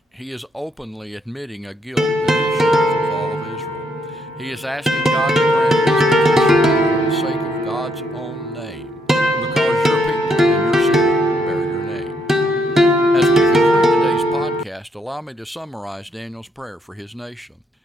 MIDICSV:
0, 0, Header, 1, 2, 480
1, 0, Start_track
1, 0, Tempo, 500000
1, 14046, End_track
2, 0, Start_track
2, 0, Title_t, "Qanun"
2, 0, Program_c, 0, 107
2, 1891, Note_on_c, 0, 69, 63
2, 2192, Note_on_c, 0, 72, 78
2, 2494, Note_on_c, 0, 70, 65
2, 2551, Note_off_c, 0, 69, 0
2, 2622, Note_on_c, 0, 69, 55
2, 2680, Note_off_c, 0, 70, 0
2, 3207, Note_off_c, 0, 72, 0
2, 3747, Note_off_c, 0, 69, 0
2, 4666, Note_on_c, 0, 72, 71
2, 4850, Note_off_c, 0, 72, 0
2, 4853, Note_on_c, 0, 72, 74
2, 5078, Note_on_c, 0, 69, 49
2, 5144, Note_on_c, 0, 70, 65
2, 5202, Note_off_c, 0, 69, 0
2, 5482, Note_on_c, 0, 69, 68
2, 5540, Note_off_c, 0, 70, 0
2, 5633, Note_on_c, 0, 67, 63
2, 5760, Note_off_c, 0, 69, 0
2, 5764, Note_on_c, 0, 69, 69
2, 5869, Note_off_c, 0, 72, 0
2, 5871, Note_on_c, 0, 70, 65
2, 5928, Note_off_c, 0, 69, 0
2, 6004, Note_on_c, 0, 69, 63
2, 6062, Note_off_c, 0, 70, 0
2, 6107, Note_off_c, 0, 67, 0
2, 6110, Note_on_c, 0, 67, 70
2, 6228, Note_on_c, 0, 65, 59
2, 6373, Note_on_c, 0, 64, 59
2, 6431, Note_off_c, 0, 65, 0
2, 7129, Note_off_c, 0, 69, 0
2, 7317, Note_off_c, 0, 67, 0
2, 7763, Note_off_c, 0, 64, 0
2, 8730, Note_on_c, 0, 72, 79
2, 9179, Note_on_c, 0, 70, 69
2, 9457, Note_on_c, 0, 69, 70
2, 9514, Note_off_c, 0, 70, 0
2, 9746, Note_off_c, 0, 72, 0
2, 9893, Note_on_c, 0, 67, 45
2, 9971, Note_on_c, 0, 65, 59
2, 10300, Note_off_c, 0, 67, 0
2, 10304, Note_on_c, 0, 67, 57
2, 10497, Note_off_c, 0, 69, 0
2, 10500, Note_on_c, 0, 69, 61
2, 11266, Note_off_c, 0, 65, 0
2, 11511, Note_off_c, 0, 67, 0
2, 11625, Note_off_c, 0, 69, 0
2, 11803, Note_on_c, 0, 67, 67
2, 12253, Note_on_c, 0, 65, 66
2, 12687, Note_off_c, 0, 67, 0
2, 12691, Note_on_c, 0, 67, 74
2, 12826, Note_on_c, 0, 69, 69
2, 13005, Note_on_c, 0, 70, 75
2, 13062, Note_off_c, 0, 69, 0
2, 13282, Note_on_c, 0, 69, 62
2, 13339, Note_off_c, 0, 70, 0
2, 13549, Note_off_c, 0, 65, 0
2, 13898, Note_off_c, 0, 67, 0
2, 14046, Note_off_c, 0, 69, 0
2, 14046, End_track
0, 0, End_of_file